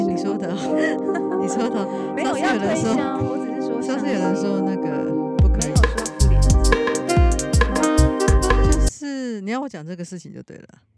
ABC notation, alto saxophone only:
X:1
M:4/4
L:1/16
Q:"Swing 16ths" 1/4=135
K:Cm
V:1 name="Alto saxophone"
F z4 z E2 z G G G3 z2 | z16 | z16 | z12 B2 z F- |
F z4 z E2 z G G G3 z2 |]